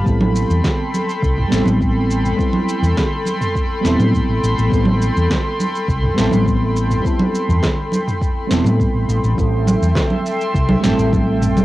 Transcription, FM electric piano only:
X:1
M:4/4
L:1/8
Q:1/4=103
K:Am
V:1 name="FM electric piano"
[G,B,CEA]4- [G,B,CEA] [G,B,CEA]3 | [G,B,CEA]4- [G,B,CEA] [G,B,CEA]3 | [G,B,CEA]4- [G,B,CEA] [G,B,CEA]3 | [G,B,CEA]4- [G,B,CEA] [G,B,CEA]3 |
[G,A,CEA]4- [G,A,CEA] [G,A,CEA]3 |]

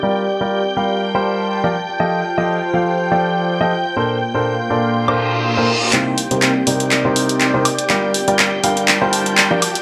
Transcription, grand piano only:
X:1
M:4/4
L:1/16
Q:"Swing 16ths" 1/4=122
K:Cdor
V:1 name="Grand piano"
[G,FGBd]2 z [G,FGBd]2 z [G,FGBf]3 [G,FGBc]4 [F,FGBd] z2 | [F,FGAe]2 z [F,FGAe]2 z [F,FGAf]3 [F,FGAd]4 [F,FGAe] z2 | [B,,DABc]2 z [B,,DABc]2 z [B,,DABd]3 [B,,DABc]4 [B,,DABc] z2 | [C,EGBc]2 z [C,EGBc]2 z [C,EGBd]3 [C,EGBc]4 [C,EGBc] z2 |
[G,FGBd]2 z [G,FGBd]2 z [G,FGBf]3 [G,FGBc]4 [F,FGBd] z2 |]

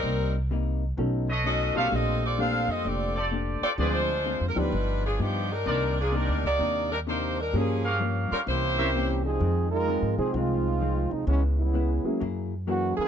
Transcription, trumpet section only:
X:1
M:4/4
L:1/8
Q:"Swing" 1/4=128
K:Cm
V:1 name="Trumpet section"
z4 z [=A=B^c^d]2 [GA=cf] | z4 z [G=Acd]3 | [FAcd] z6 z | [EBcd]3 z4 z |
z [GB_df]3 z [Bcd=e] z2 | [K:Fm] z8 | z8 |]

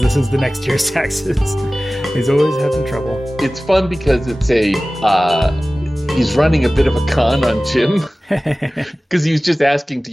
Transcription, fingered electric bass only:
X:1
M:4/4
L:1/8
Q:"Swing 16ths" 1/4=89
K:G
V:1 name="Fingered electric bass" clef=bass
G,,,3 G,,, G,,,3 z | C,,3 C,, C,,4 | D,,3 D,, D,,3 z |]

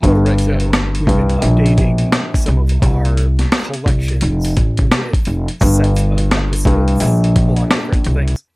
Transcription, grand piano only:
X:1
M:4/4
L:1/8
Q:"Swing 16ths" 1/4=86
K:Gm
V:1 name="Grand piano" clef=bass
G,,3 G,, B,,, B,,,2 z | z8 | G,,3 G,, B,,, B,,,2 z |]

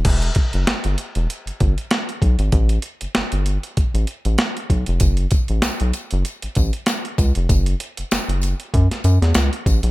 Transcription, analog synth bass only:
X:1
M:4/4
L:1/16
Q:"Swing 16ths" 1/4=97
K:Emix
V:1 name="Analog synth bass" clef=bass
E,,,2 z F,,, =G,,, G,,, z E,,, z G,,, G,,, z3 B,,, ^G,,, | A,,,2 z =G,,, G,,, G,,,2 z A,,, A,,, z A,,, z2 B,,, ^E,,, | F,,,2 z A,,, B,,, B,,, z F,,, z A,,, A,,, z3 C,, ^E,,, | F,,,2 z F,,, F,,, F,,,2 z F,, z F,, E,, C,, z A,,, ^A,,, |]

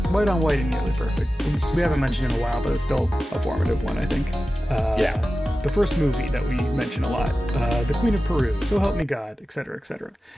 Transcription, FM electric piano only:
X:1
M:4/4
L:1/16
Q:"Swing 16ths" 1/4=133
K:Abmix
V:1 name="FM electric piano"
[CFGB]6 [CFGB] z6 z [EFA] z | [EFA] z4 z [EFA] z4 [EFA] z [EFA]3 | [G,DF]6 [G,DF] z6 z [G,DF] z | [B,EG] z4 z [B,EG] z3 [B,EG] z3 [B,EG] z |
[CFGB]6 [CFGB] z6 z [EFA] z |]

